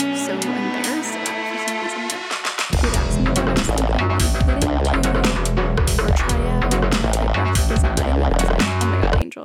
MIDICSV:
0, 0, Header, 1, 9, 480
1, 0, Start_track
1, 0, Key_signature, 3, "minor"
1, 0, Tempo, 419580
1, 1200, Time_signature, 4, 2, 24, 8
1, 10543, End_track
2, 0, Start_track
2, 0, Title_t, "Synth stab"
2, 0, Program_c, 0, 62
2, 3841, Note_on_c, 0, 54, 88
2, 3841, Note_on_c, 0, 61, 78
2, 3841, Note_on_c, 0, 66, 94
2, 3943, Note_off_c, 0, 54, 0
2, 3943, Note_off_c, 0, 61, 0
2, 3943, Note_off_c, 0, 66, 0
2, 5760, Note_on_c, 0, 54, 90
2, 5760, Note_on_c, 0, 61, 86
2, 5761, Note_on_c, 0, 66, 104
2, 5862, Note_off_c, 0, 54, 0
2, 5863, Note_off_c, 0, 61, 0
2, 5863, Note_off_c, 0, 66, 0
2, 6367, Note_on_c, 0, 54, 96
2, 6367, Note_on_c, 0, 61, 88
2, 6367, Note_on_c, 0, 66, 107
2, 6458, Note_off_c, 0, 54, 0
2, 6459, Note_off_c, 0, 61, 0
2, 6459, Note_off_c, 0, 66, 0
2, 7679, Note_on_c, 0, 54, 89
2, 7679, Note_on_c, 0, 66, 97
2, 7680, Note_on_c, 0, 61, 80
2, 7782, Note_off_c, 0, 54, 0
2, 7782, Note_off_c, 0, 61, 0
2, 7782, Note_off_c, 0, 66, 0
2, 9599, Note_on_c, 0, 54, 91
2, 9600, Note_on_c, 0, 61, 84
2, 9600, Note_on_c, 0, 66, 100
2, 9702, Note_off_c, 0, 54, 0
2, 9702, Note_off_c, 0, 61, 0
2, 9702, Note_off_c, 0, 66, 0
2, 10543, End_track
3, 0, Start_track
3, 0, Title_t, "Cello"
3, 0, Program_c, 1, 42
3, 0, Note_on_c, 1, 61, 97
3, 389, Note_off_c, 1, 61, 0
3, 479, Note_on_c, 1, 59, 101
3, 1109, Note_off_c, 1, 59, 0
3, 1199, Note_on_c, 1, 57, 106
3, 2639, Note_off_c, 1, 57, 0
3, 10543, End_track
4, 0, Start_track
4, 0, Title_t, "Supersaw synth"
4, 0, Program_c, 2, 81
4, 0, Note_on_c, 2, 42, 81
4, 0, Note_on_c, 2, 47, 77
4, 0, Note_on_c, 2, 57, 87
4, 2594, Note_off_c, 2, 42, 0
4, 2594, Note_off_c, 2, 57, 0
4, 2607, Note_off_c, 2, 47, 0
4, 10543, End_track
5, 0, Start_track
5, 0, Title_t, "Wobble bass"
5, 0, Program_c, 3, 39
5, 3120, Note_on_c, 3, 30, 99
5, 3226, Note_off_c, 3, 30, 0
5, 4208, Note_on_c, 3, 33, 93
5, 4542, Note_off_c, 3, 33, 0
5, 5281, Note_on_c, 3, 37, 100
5, 5627, Note_off_c, 3, 37, 0
5, 6960, Note_on_c, 3, 30, 99
5, 7066, Note_off_c, 3, 30, 0
5, 8046, Note_on_c, 3, 33, 97
5, 8382, Note_off_c, 3, 33, 0
5, 9119, Note_on_c, 3, 37, 102
5, 9466, Note_off_c, 3, 37, 0
5, 9486, Note_on_c, 3, 28, 101
5, 9822, Note_off_c, 3, 28, 0
5, 10318, Note_on_c, 3, 30, 95
5, 10543, Note_off_c, 3, 30, 0
5, 10543, End_track
6, 0, Start_track
6, 0, Title_t, "Wobble bass"
6, 0, Program_c, 4, 39
6, 3248, Note_on_c, 4, 28, 99
6, 3707, Note_off_c, 4, 28, 0
6, 3726, Note_on_c, 4, 30, 96
6, 4186, Note_off_c, 4, 30, 0
6, 4560, Note_on_c, 4, 42, 96
6, 4782, Note_off_c, 4, 42, 0
6, 4800, Note_on_c, 4, 33, 95
6, 5262, Note_off_c, 4, 33, 0
6, 5647, Note_on_c, 4, 30, 96
6, 6107, Note_off_c, 4, 30, 0
6, 6127, Note_on_c, 4, 28, 99
6, 6826, Note_off_c, 4, 28, 0
6, 6847, Note_on_c, 4, 30, 98
6, 6942, Note_off_c, 4, 30, 0
6, 7087, Note_on_c, 4, 28, 96
6, 7546, Note_off_c, 4, 28, 0
6, 7568, Note_on_c, 4, 30, 94
6, 8027, Note_off_c, 4, 30, 0
6, 8399, Note_on_c, 4, 42, 100
6, 8622, Note_off_c, 4, 42, 0
6, 8640, Note_on_c, 4, 33, 92
6, 9102, Note_off_c, 4, 33, 0
6, 9839, Note_on_c, 4, 42, 92
6, 10301, Note_off_c, 4, 42, 0
6, 10543, End_track
7, 0, Start_track
7, 0, Title_t, "Impact"
7, 0, Program_c, 5, 103
7, 3121, Note_on_c, 5, 60, 78
7, 5041, Note_off_c, 5, 60, 0
7, 10543, End_track
8, 0, Start_track
8, 0, Title_t, "Riser"
8, 0, Program_c, 6, 103
8, 0, Note_on_c, 6, 60, 77
8, 2640, Note_off_c, 6, 60, 0
8, 10543, End_track
9, 0, Start_track
9, 0, Title_t, "Drums"
9, 479, Note_on_c, 9, 42, 82
9, 593, Note_off_c, 9, 42, 0
9, 959, Note_on_c, 9, 46, 92
9, 1074, Note_off_c, 9, 46, 0
9, 1439, Note_on_c, 9, 42, 76
9, 1553, Note_off_c, 9, 42, 0
9, 1919, Note_on_c, 9, 42, 77
9, 2033, Note_off_c, 9, 42, 0
9, 2399, Note_on_c, 9, 42, 80
9, 2513, Note_off_c, 9, 42, 0
9, 2640, Note_on_c, 9, 38, 73
9, 2755, Note_off_c, 9, 38, 0
9, 2801, Note_on_c, 9, 38, 79
9, 2915, Note_off_c, 9, 38, 0
9, 2960, Note_on_c, 9, 38, 101
9, 3074, Note_off_c, 9, 38, 0
9, 3120, Note_on_c, 9, 49, 110
9, 3121, Note_on_c, 9, 36, 125
9, 3235, Note_off_c, 9, 36, 0
9, 3235, Note_off_c, 9, 49, 0
9, 3361, Note_on_c, 9, 36, 62
9, 3361, Note_on_c, 9, 42, 83
9, 3475, Note_off_c, 9, 36, 0
9, 3475, Note_off_c, 9, 42, 0
9, 3840, Note_on_c, 9, 42, 84
9, 3955, Note_off_c, 9, 42, 0
9, 3967, Note_on_c, 9, 37, 50
9, 4080, Note_on_c, 9, 38, 121
9, 4081, Note_off_c, 9, 37, 0
9, 4194, Note_off_c, 9, 38, 0
9, 4320, Note_on_c, 9, 42, 82
9, 4435, Note_off_c, 9, 42, 0
9, 4800, Note_on_c, 9, 36, 103
9, 4800, Note_on_c, 9, 46, 97
9, 4914, Note_off_c, 9, 46, 0
9, 4915, Note_off_c, 9, 36, 0
9, 5040, Note_on_c, 9, 36, 126
9, 5155, Note_off_c, 9, 36, 0
9, 5280, Note_on_c, 9, 36, 65
9, 5280, Note_on_c, 9, 42, 84
9, 5394, Note_off_c, 9, 36, 0
9, 5395, Note_off_c, 9, 42, 0
9, 5759, Note_on_c, 9, 42, 82
9, 5874, Note_off_c, 9, 42, 0
9, 5887, Note_on_c, 9, 37, 51
9, 6000, Note_on_c, 9, 38, 126
9, 6002, Note_off_c, 9, 37, 0
9, 6114, Note_off_c, 9, 38, 0
9, 6240, Note_on_c, 9, 42, 82
9, 6354, Note_off_c, 9, 42, 0
9, 6606, Note_on_c, 9, 36, 110
9, 6606, Note_on_c, 9, 37, 75
9, 6720, Note_off_c, 9, 36, 0
9, 6720, Note_on_c, 9, 36, 62
9, 6720, Note_on_c, 9, 46, 94
9, 6721, Note_off_c, 9, 37, 0
9, 6834, Note_off_c, 9, 36, 0
9, 6835, Note_off_c, 9, 46, 0
9, 6847, Note_on_c, 9, 37, 75
9, 6960, Note_on_c, 9, 36, 127
9, 6961, Note_off_c, 9, 37, 0
9, 7074, Note_off_c, 9, 36, 0
9, 7200, Note_on_c, 9, 36, 68
9, 7200, Note_on_c, 9, 42, 78
9, 7314, Note_off_c, 9, 36, 0
9, 7314, Note_off_c, 9, 42, 0
9, 7680, Note_on_c, 9, 42, 84
9, 7795, Note_off_c, 9, 42, 0
9, 7807, Note_on_c, 9, 37, 52
9, 7920, Note_on_c, 9, 38, 122
9, 7921, Note_off_c, 9, 37, 0
9, 8034, Note_off_c, 9, 38, 0
9, 8160, Note_on_c, 9, 42, 81
9, 8274, Note_off_c, 9, 42, 0
9, 8640, Note_on_c, 9, 36, 110
9, 8640, Note_on_c, 9, 46, 93
9, 8754, Note_off_c, 9, 36, 0
9, 8754, Note_off_c, 9, 46, 0
9, 8880, Note_on_c, 9, 36, 122
9, 8994, Note_off_c, 9, 36, 0
9, 9119, Note_on_c, 9, 36, 67
9, 9120, Note_on_c, 9, 42, 75
9, 9234, Note_off_c, 9, 36, 0
9, 9234, Note_off_c, 9, 42, 0
9, 9599, Note_on_c, 9, 42, 77
9, 9714, Note_off_c, 9, 42, 0
9, 9726, Note_on_c, 9, 37, 52
9, 9839, Note_on_c, 9, 38, 126
9, 9840, Note_off_c, 9, 37, 0
9, 9953, Note_off_c, 9, 38, 0
9, 10079, Note_on_c, 9, 42, 76
9, 10194, Note_off_c, 9, 42, 0
9, 10445, Note_on_c, 9, 37, 79
9, 10446, Note_on_c, 9, 36, 108
9, 10543, Note_off_c, 9, 36, 0
9, 10543, Note_off_c, 9, 37, 0
9, 10543, End_track
0, 0, End_of_file